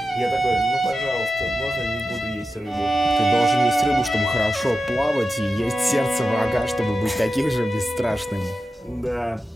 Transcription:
0.10 0.97 F#5 medium
0.97 2.27 E5 medium
2.71 4.03 D4 medium
2.71 4.02 F#5 medium
4.08 4.57 E5 medium
4.56 5.62 C#5 soft
5.63 6.76 B3 soft
5.63 6.78 C#5 medium
6.81 8.53 B4 soft

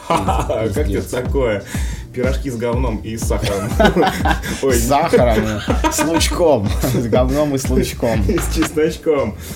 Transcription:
0.27 kick loud
0.76 kick medium
1.25 kick loud
1.74 kick medium
2.24 kick loud
2.73 kick loud
3.22 kick loud
3.71 kick loud
4.20 kick loud
4.70 kick medium
5.19 kick loud
5.68 kick loud
6.17 kick loud
6.66 kick medium
7.15 kick loud
7.65 kick loud
8.14 kick loud
8.38 8.59 A1 medium
8.38 clap medium
8.38 open hi-hat medium
8.52 closed hi-hat medium
8.63 kick medium
8.63 clap loud

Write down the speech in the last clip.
Ха-ха, как это такое? Пирожки с говном и с сахаром. С сахаром, с лучком, с говном и с лучком. И с чесночком.